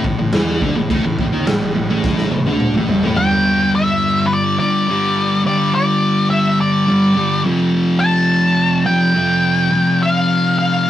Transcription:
0.04 0.18 A1 medium
0.04 0.18 A2 medium
0.04 kick loud
0.18 0.32 A1 medium
0.18 0.33 A2 medium
0.32 0.60 E2 medium
0.32 0.62 E3 loud
0.32 0.62 E4 loud
0.32 snare loud
0.32 crash medium
0.61 0.74 D2 loud
0.61 0.75 D3 loud
0.61 0.75 D4 loud
0.61 kick medium
0.76 0.89 A1 medium
0.76 0.89 A2 medium
0.90 1.03 A1 medium
0.90 1.04 A2 loud
0.90 1.04 A3 loud
0.90 kick loud
0.90 crash medium
1.05 1.18 A1 medium
1.05 1.19 A2 medium
1.19 1.32 A1 medium
1.19 1.32 A2 medium
1.19 kick medium
1.33 1.46 D#2 loud
1.33 1.46 D#3 loud
1.33 1.47 D#4 loud
1.47 1.61 A1 medium
1.47 1.61 A2 medium
1.47 snare loud
1.47 crash medium
1.62 1.75 A1 medium
1.62 1.75 A2 medium
1.76 1.90 A1 medium
1.76 1.89 A2 medium
1.90 2.30 A1 loud
1.90 2.31 A2 medium
1.90 2.32 A3 loud
2.04 kick loud
2.04 snare medium
2.18 snare medium
2.32 2.46 A1 medium
2.32 2.46 A2 medium
2.32 high tom medium
2.46 2.74 D2 loud
2.46 2.74 D3 medium
2.46 2.75 D4 loud
2.46 high tom medium
2.60 mid tom medium
2.74 2.89 A1 loud
2.74 2.89 A2 medium
2.74 2.89 A3 loud
2.74 mid tom medium
2.88 3.03 G1 loud
2.88 3.02 G2 loud
2.88 3.03 G3 loud
2.88 floor tom loud
3.03 3.17 A1 medium
3.03 3.17 A2 medium
3.03 3.17 A3 medium
3.03 floor tom loud
3.17 4.58 G2 loud
3.17 4.59 D3 loud
3.17 4.57 G3 loud
3.17 3.70 G5 loud
3.75 4.27 E5 medium
4.26 4.33 B4 medium
4.33 4.58 D5 medium
4.58 4.86 G2 medium
4.58 4.87 D3 medium
4.58 4.86 G3 medium
4.58 5.41 D5 medium
4.88 5.43 G2 medium
4.88 5.44 D3 medium
4.88 5.45 G3 medium
5.44 6.85 G2 loud
5.44 6.86 D3 loud
5.44 6.86 G3 loud
5.44 5.74 D5 loud
5.75 6.30 D5 medium
6.30 6.60 E5 loud
6.61 7.41 D5 medium
6.87 7.13 G2 medium
6.87 7.15 D3 medium
6.87 7.14 G3 medium
7.15 7.42 G2 medium
7.15 7.43 D3 medium
7.15 7.44 G3 medium
7.44 8.84 F2 loud
7.44 8.86 C3 loud
7.44 8.86 F3 loud
8.00 8.86 A5 loud
8.86 9.13 F2 medium
8.86 9.14 C3 medium
8.86 9.13 F3 medium
8.86 10.04 G5 loud
9.14 9.70 F2 medium
9.14 9.71 C3 medium
9.14 9.70 F3 loud
9.71 10.90 F2 loud
9.71 10.90 C3 loud
9.71 10.90 F3 loud
10.03 10.57 F5 loud
10.59 10.90 F5 medium

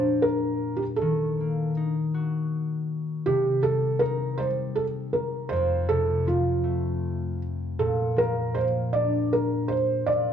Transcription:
0.00 1.06 A#2 medium
0.00 1.06 F3 soft
0.00 1.40 A#3 soft
0.00 0.58 C4 soft
0.00 1.07 D4 soft
0.00 0.26 C5 medium
0.22 0.82 A#4 medium
0.77 0.82 G4 medium
0.96 1.70 A4 medium
1.01 3.31 D#3 medium
1.40 4.62 A#3 soft
1.77 4.01 D#4 medium
2.14 3.69 F#4 soft
3.26 5.57 C3 medium
3.26 3.61 G4 medium
3.63 4.38 G3 soft
3.63 4.02 A4 medium
3.99 6.72 D#4 medium
3.99 4.39 A#4 medium
4.38 5.57 G3 medium
4.38 4.46 C5 medium
4.75 4.84 A4 medium
5.13 5.52 A#4 medium
5.49 7.85 F2 medium
5.49 5.85 C5 medium
5.89 7.85 C3 soft
5.89 6.24 A4 medium
6.27 7.85 F3 soft
6.27 7.38 F4 medium
6.64 7.85 A3 soft
7.79 10.06 A#2 medium
7.79 8.19 A4 medium
8.16 10.13 F3 soft
8.16 8.57 A#4 medium
8.55 10.32 A#3 soft
8.55 8.63 C5 medium
8.93 10.32 D4 medium
8.93 9.33 D5 medium
9.33 9.72 A#4 medium
9.68 10.08 C5 medium
10.06 10.32 A#2 medium
10.06 10.32 D5 medium

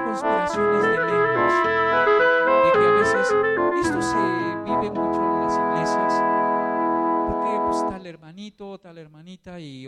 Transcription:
0.00 0.31 E2 medium
0.00 0.23 C4 medium
0.00 0.25 E4 medium
0.21 0.37 A3 medium
0.21 0.37 C4 medium
0.21 0.50 D4 loud
0.21 0.37 E4 medium
0.50 0.86 E1 loud
0.50 2.75 E4 loud
0.55 0.79 G#4 medium
0.79 0.93 G#3 medium
0.79 0.93 B3 medium
0.79 0.93 E4 medium
0.79 0.94 A4 loud
0.97 1.05 B4 medium
1.03 1.11 A4 medium
1.08 1.41 B1 medium
1.08 1.26 G#4 loud
1.24 1.37 A4 medium
1.35 1.49 G#3 medium
1.35 1.49 B3 medium
1.35 1.49 D4 medium
1.35 1.63 F4 loud
1.64 1.97 E1 loud
1.64 1.94 A4 medium
1.89 2.04 G#3 medium
1.89 2.04 B3 medium
1.89 2.04 E4 medium
1.89 2.05 B4 loud
2.06 2.18 G#4 loud
2.19 2.52 E2 medium
2.19 2.48 B4 loud
2.45 2.59 G#3 medium
2.45 2.59 B3 medium
2.45 2.59 E4 medium
2.45 2.76 C5 loud
2.73 3.07 A1 loud
2.73 3.60 C4 loud
2.73 3.03 G#4 loud
3.01 3.15 A3 medium
3.01 3.15 C4 medium
3.01 3.15 E4 medium
3.01 3.16 A4 loud
3.15 3.31 B4 loud
3.30 3.63 F1 loud
3.30 3.42 G#4 medium
3.43 3.59 A4 loud
3.56 3.70 A3 medium
3.56 3.70 C4 medium
3.56 3.70 D4 medium
3.56 3.70 F4 medium
3.70 3.83 F4 medium
3.84 4.00 E1 loud
3.84 4.42 B3 medium
3.84 3.92 E4 medium
3.91 3.97 D4 medium
3.96 4.66 E4 medium
4.12 4.37 B1 medium
4.12 4.25 G#3 medium
4.12 4.25 B3 medium
4.12 4.26 E4 medium
4.39 4.64 G#1 medium
4.39 4.94 G#3 medium
4.67 4.91 E1 medium
4.67 4.80 G#3 medium
4.67 4.80 B3 medium
4.67 4.80 E4 loud
4.94 8.23 E2 medium
4.94 7.88 G#3 medium
4.94 7.89 B3 medium
4.94 7.88 E4 medium
4.94 7.89 E4 medium

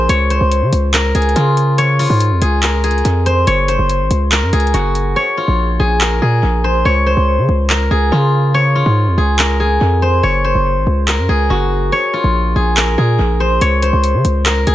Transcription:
0.00 1.14 F4 medium
0.00 1.14 G#4 medium
0.00 0.93 A#4 medium
0.00 0.15 C5 medium
0.09 0.40 C#2 loud
0.09 0.36 C#5 loud
0.09 closed hi-hat medium
0.30 1.84 C5 medium
0.30 closed hi-hat medium
0.41 0.63 C#2 loud
0.52 closed hi-hat medium
0.62 0.72 C#3 loud
0.73 1.13 C#2 loud
0.73 closed hi-hat medium
0.94 2.62 A#4 medium
0.94 clap loud
0.94 closed hi-hat medium
1.15 1.35 C#2 loud
1.15 2.41 G#4 medium
1.15 closed hi-hat medium
1.22 closed hi-hat medium
1.29 closed hi-hat soft
1.36 2.07 C#3 loud
1.36 1.99 F4 medium
1.36 closed hi-hat medium
1.57 closed hi-hat medium
1.78 3.32 C#5 loud
1.78 closed hi-hat medium
1.99 4.52 F4 medium
1.99 open hi-hat medium
2.10 2.33 G#2 loud
2.20 closed hi-hat medium
2.31 2.41 F2 loud
2.42 3.02 C#2 loud
2.42 2.83 G#4 medium
2.42 closed hi-hat medium
2.63 4.31 A#4 medium
2.63 clap loud
2.63 closed hi-hat medium
2.84 4.52 G#4 medium
2.84 closed hi-hat medium
2.91 closed hi-hat medium
2.98 closed hi-hat soft
3.05 3.46 F2 loud
3.05 closed hi-hat medium
3.26 3.53 C5 medium
3.26 closed hi-hat medium
3.47 3.78 F#1 loud
3.47 3.74 C#5 loud
3.47 closed hi-hat medium
3.68 5.22 C5 medium
3.68 closed hi-hat medium
3.79 4.02 F#1 loud
3.89 closed hi-hat medium
4.00 4.10 G#1 loud
4.11 4.44 C#2 loud
4.11 closed hi-hat medium
4.32 6.00 A#4 medium
4.32 clap loud
4.32 closed hi-hat medium
4.42 4.52 F#2 loud
4.53 4.73 C#2 loud
4.53 5.79 G#4 medium
4.53 closed hi-hat medium
4.60 closed hi-hat medium
4.67 closed hi-hat soft
4.74 5.15 F#1 loud
4.74 5.43 F#4 medium
4.74 closed hi-hat medium
4.95 closed hi-hat medium
5.16 6.70 C#5 loud
5.37 7.90 F4 medium
5.48 5.78 A#1 loud
5.80 6.20 A#1 loud
5.80 6.21 G#4 medium
6.01 7.69 A#4 medium
6.01 clap loud
6.22 6.42 A#2 loud
6.22 7.90 G#4 medium
6.43 6.84 A#1 loud
6.64 6.91 C5 medium
6.85 7.16 C#2 loud
6.85 7.12 C#5 loud
7.06 8.60 C5 medium
7.17 7.40 C#2 loud
7.38 7.48 C#3 loud
7.49 7.89 C#2 loud
7.70 9.38 A#4 medium
7.70 clap loud
7.91 8.11 C#2 loud
7.91 9.17 G#4 medium
8.12 8.83 C#3 loud
8.12 8.75 F4 medium
8.54 10.08 C#5 loud
8.75 11.28 F4 medium
8.86 9.09 G#2 loud
9.07 9.17 F2 loud
9.18 9.78 C#2 loud
9.18 9.59 G#4 medium
9.39 11.07 A#4 medium
9.39 clap loud
9.60 11.29 G#4 medium
9.81 10.22 F2 loud
10.02 10.29 C5 medium
10.23 10.54 F#1 loud
10.23 10.50 C#5 loud
10.44 11.98 C5 medium
10.55 10.78 F#1 loud
10.76 10.86 G#1 loud
10.87 11.20 C#2 loud
11.08 12.76 A#4 medium
11.08 clap loud
11.18 11.28 F#2 loud
11.29 11.49 C#2 loud
11.29 12.55 G#4 medium
11.50 11.91 F#1 loud
11.50 12.19 F#4 medium
11.92 13.46 C#5 loud
12.13 14.66 F4 medium
12.24 12.54 A#1 loud
12.56 12.96 A#1 loud
12.56 12.98 G#4 medium
12.77 14.45 A#4 medium
12.77 clap loud
12.98 13.18 A#2 loud
12.98 14.66 G#4 medium
13.19 13.60 A#1 loud
13.40 13.67 C5 medium
13.61 13.92 C#2 loud
13.61 13.88 C#5 loud
13.61 closed hi-hat medium
13.82 14.75 C5 medium
13.82 closed hi-hat medium
13.93 14.16 C#2 loud
14.04 closed hi-hat medium
14.14 14.24 C#3 loud
14.25 14.65 C#2 loud
14.25 closed hi-hat medium
14.46 14.75 A#4 medium
14.46 clap loud
14.46 closed hi-hat medium
14.67 14.75 C#2 loud
14.67 14.75 G#4 medium
14.67 closed hi-hat medium

